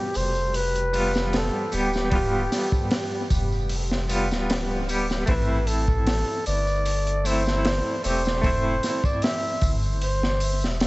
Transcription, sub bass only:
0.16 F1
1.73 D1
3.31 F1
4.31 D1
5.29 A1
6.47 G1
8.05 E1
9.62 G1
10.62 E1

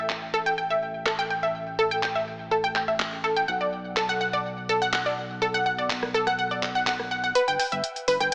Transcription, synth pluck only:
0.34 A4
0.46 G5
0.58 G5
0.70 E5
1.06 A4
1.19 G5
1.30 G5
1.43 E5
1.79 A4
1.91 G5
2.03 G5
2.16 E5
2.51 A4
2.64 G5
2.76 G5
2.88 E5
3.24 A4
3.37 G5
3.48 F#5
3.61 D5
3.97 A4
4.09 F#5
4.21 F#5
4.33 D5
4.69 A4
4.82 F#5
4.93 F#5
5.06 D5
5.42 A4
5.54 F#5
5.66 F#5
5.78 D5
6.14 A4
6.27 F#5
6.39 F#5
6.51 D5
6.75 F#5
6.87 F#5
7.11 F#5
7.24 F#5
7.35 B4
7.48 G5
7.60 G5
7.72 E5
8.08 B4
8.20 G5

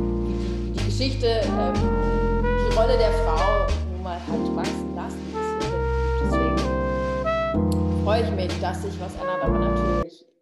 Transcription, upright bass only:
Already playing: A#1
0.77 G#1
1.74 F1
3.69 D#2
5.63 C2
7.54 F2
9.16 muted upright bass stroke
9.46 A#1

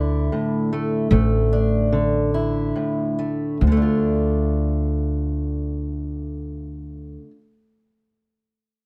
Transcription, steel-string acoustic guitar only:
Already playing: D2 D3 A3 D4 E4
0.32 A2
0.73 A3
1.11 D2 A3
1.53 D4
1.92 D3
2.34 E4
2.76 A2
3.19 A3
3.62 D2
3.67 D3
3.72 A3
3.77 D4
3.82 F4

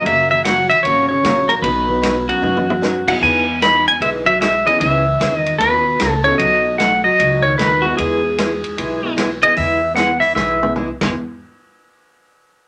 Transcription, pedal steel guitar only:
0.06 E5
0.31 E5
0.45 F#5
0.69 E5
0.83 C#5
1.09 C#5
1.49 A#4
1.62 B4
2.29 F#4
3.08 F#5
3.23 G#5
3.63 B5
3.88 G#5
4.02 E5
4.26 E5
4.41 E5
4.67 D#5
4.80 E5
5.36 D#5
5.59 B4
6.11 A4
6.24 C#5
6.38 D#5
6.78 F#5
7.04 D#5
7.42 C#5
7.58 B4
7.82 F#4
7.97 G#4
9.43 D#5
9.57 E5
9.96 F#5
10.20 E5
10.35 E5

